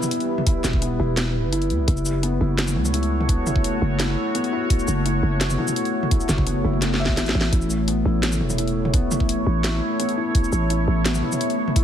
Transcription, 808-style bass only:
0.64 E1
1.00 E1
1.35 D1
1.44 G1
1.70 E2
1.79 B1
1.88 F#1
2.41 F#1
2.76 C#2
3.47 F#1
3.82 F#1
4.88 F#1
5.23 F#1
6.29 F#1
6.65 F#1
7.17 A1
7.35 A1
7.53 A1
8.05 A1
8.41 E1
9.11 A1
9.47 A1
10.52 A1
10.88 A1

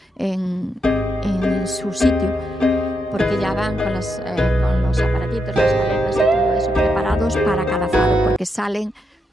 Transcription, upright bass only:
0.84 G#1
2.02 D#2
3.20 G#1
4.38 B1
5.57 G#1
6.75 D#2
7.09 D#2
7.94 G#1

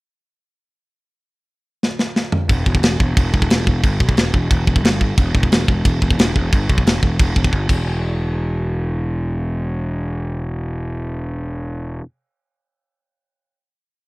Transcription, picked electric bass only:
2.49 E1
2.66 E1
2.82 E1
2.99 E1
3.17 E1
3.33 E1
3.51 E1
3.67 E1
3.84 G1
4.00 B1
4.17 E1
4.34 E1
4.51 E1
4.67 E1
4.83 G1
5.18 E1
5.35 E1
5.51 E1
5.68 E1
5.85 E1
6.02 E1
6.18 E1
6.35 E1
6.53 G1
6.69 B1
6.85 E1
7.03 E1
7.19 E1
7.36 E1
7.53 G1
7.69 E1

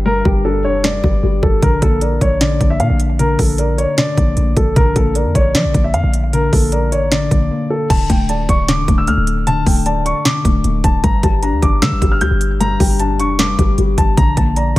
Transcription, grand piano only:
0.06 A#4
0.25 G4
0.45 A4
0.64 C#5
0.84 D5
1.43 A4
1.62 A#4
1.82 A4
2.02 A#4
2.21 C#5
2.41 D5
2.70 E5
2.80 F5
3.19 A#4
3.39 A4
3.59 A#4
3.78 C#5
3.98 D5
4.57 A4
4.76 A#4
4.96 A4
5.16 A#4
5.35 C#5
5.55 D5
5.84 E5
5.94 F5
6.33 A#4
6.53 A4
6.72 A#4
6.92 C#5
7.12 D5
7.70 A4
7.90 A5
8.10 G5
8.29 A5
8.49 C#6
8.69 D6
8.98 E6
9.08 F6
9.47 A5
9.66 G5
9.86 A5
10.06 C#6
10.25 D6
10.84 A5
11.04 A#5
11.23 A5
11.43 A#5
11.62 D6
11.82 E6
12.11 F6
12.21 G6
12.60 A#5
12.80 G5
13.00 A5
13.19 C#6
13.39 D6
13.98 A5
14.17 A#5
14.37 A5
14.57 A#5

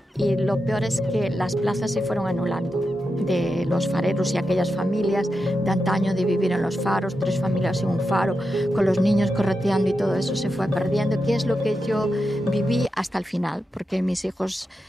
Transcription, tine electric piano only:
0.16 C#3 F3
0.23 C3 A#3
3.04 C#3 F3 A#3
3.09 C4
3.67 C#3 F3
3.73 G#3 C#4
5.42 C3 F3
5.49 G#3
7.17 C#3 F3
7.24 C3 A#3
10.04 C#3 F3 A#3
10.09 C4
10.68 C#3 F3
10.74 G#3 C#4
12.43 C3 F3
12.50 G#3

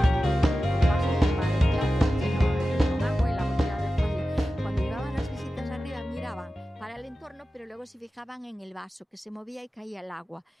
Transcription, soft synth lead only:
Already playing: G5
0.24 F5
0.44 D#5
0.64 F5
2.42 C5
3.01 D#5
3.21 F5
3.50 F5
3.98 D#5
4.58 C5
4.78 C5
5.56 C#5
6.16 D#5
6.56 F5
6.95 G5

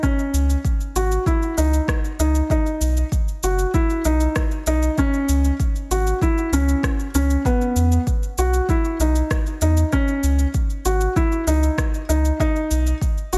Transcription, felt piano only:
0.03 C#4
0.96 F#4
1.27 E4
1.58 D#4
2.20 D#4
2.51 D#4
3.44 F#4
3.74 E4
4.05 D#4
4.67 D#4
4.99 C#4
5.91 F#4
6.22 E4
6.53 C#4
7.15 C#4
7.46 B3
8.39 F#4
8.69 E4
9.01 D#4
9.62 D#4
9.93 C#4
10.85 F#4
11.16 E4
11.47 D#4
12.09 D#4
12.40 D#4
13.33 F#4

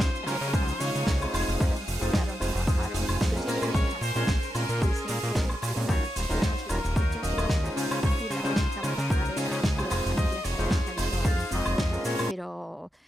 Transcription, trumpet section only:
Already playing: C5
0.27 A#4
0.54 C5
0.79 C#5
3.74 C#5
4.01 C5
4.55 A#4
4.81 G#4
5.89 C#5
6.16 C5
6.69 A#4
6.96 A#4
7.23 D#5
8.04 C#5
8.30 C5
8.84 A#4
9.11 A#4
9.37 G#4
10.17 D#5
10.44 C#5
10.97 C5
11.25 F5
11.52 D#5
12.05 C#5

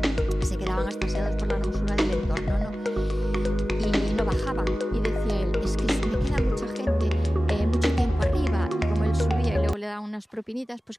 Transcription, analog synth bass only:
Already playing: G#1
0.28 G#1
1.02 G#1
1.75 G#1
2.23 F#1
2.97 G#1
3.70 G#1
4.19 G#1
4.92 G#1
5.65 G#1
6.14 F#1
6.87 D#2
7.60 D#2
8.09 D#2
8.82 D#2
9.55 D#2

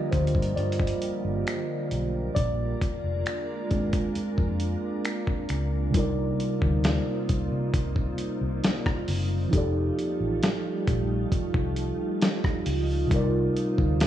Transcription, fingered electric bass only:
0.13 D2
0.35 G2
0.57 G2
1.24 G1
1.92 B1
2.36 A#1
3.04 F1
3.71 G#1
4.16 muted fingered electric bass stroke
4.38 F2
5.50 C#2
5.95 C2
6.62 D2
7.29 C2
7.52 C3
7.74 C2
8.41 C2
9.08 F#1
9.53 F1
10.20 A1
10.88 A#1
11.32 muted fingered electric bass stroke
11.54 C2
12.66 C#2
13.11 C2
13.78 D2

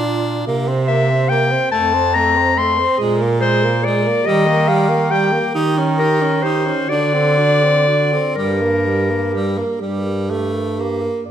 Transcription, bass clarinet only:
Already playing: A#2
0.46 C3
1.72 F2
2.98 A#2
4.25 D#3
5.55 D#3
6.88 D3
8.37 G2
9.79 G2
11.25 G2

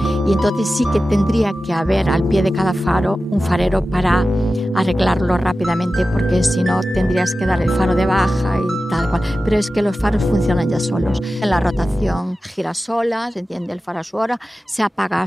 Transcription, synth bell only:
0.05 D6
0.39 B5
0.85 D6
5.64 E6
5.94 G6
6.66 A6
7.17 G6
7.68 E6
8.18 D6
8.69 E6
8.99 F6

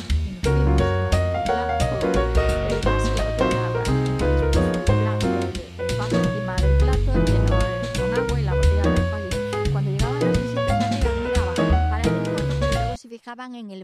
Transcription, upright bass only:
0.09 D#2
0.31 muted upright bass stroke
0.43 C#2
0.78 F#2
1.12 F2
1.45 D#2
1.80 B1
2.01 muted upright bass stroke
2.14 A#1
2.49 F#1
2.83 G#1
3.17 A1
3.51 A#1
3.86 C2
4.20 C#2
4.53 F2
4.75 muted upright bass stroke
4.87 G#2
5.22 F#2
5.55 F2
5.89 A#1
6.24 B1
6.58 C#2
6.93 F#1
7.27 G#1
7.60 A#1
7.95 B1
8.28 C#2
8.63 D#2
8.96 F2
9.31 G#2
9.65 C#3
9.99 B2
10.34 A#2
10.68 G#2
11.01 F#2
11.23 muted upright bass stroke
11.35 E2
11.69 D#2
12.03 A#1
12.38 C#2
12.71 A#1

